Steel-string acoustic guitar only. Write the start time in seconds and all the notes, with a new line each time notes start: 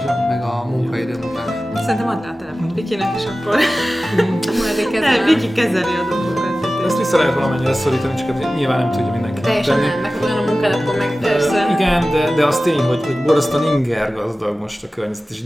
Already playing: G2
0.17 D3 G3 B3
0.43 A2
0.67 E3 A3 C4
0.94 E3 A3 C4
1.20 E2
1.45 E3 A3 C4
1.72 A2
1.97 E3 A3 C4
2.23 E2
2.49 E3 G#3 B3
2.74 E3 G#3 B3
3.01 B2
3.26 E3 G#3 B3
3.53 E2
3.78 E3 G#3 B3
4.05 A2
4.29 E3 A3 C4
4.55 E3 A3 C4
4.81 E2
5.06 E3 A3 C4
5.32 A2
5.58 E3 A3 C4
5.84 E2
6.10 E3 G#3 B3
6.36 E3 G#3 B3
6.61 B2
6.86 E3 G#3 B3
7.12 E2
7.37 E3 G#3 B3
7.64 G2
7.89 D3 G3 C4
8.14 D3 G3 C4
8.39 D3
8.66 D3 G3 C4
8.91 G2
9.16 D3 G3 C4
9.43 B2
9.69 B2 F3 D4
9.94 F3 B3 D4
10.20 B2
10.45 F3 B3 D4
10.69 B2
10.95 F3 B3 D4
11.20 E3
11.46 G#3 B3 E4
11.74 B3 E4 G#4
11.98 B2
12.24 B3 E4 G#4
12.50 E3
12.74 B3 E4 G#4
13.01 B2
13.26 B3 E4 G#4
13.51 B3 E4 G#4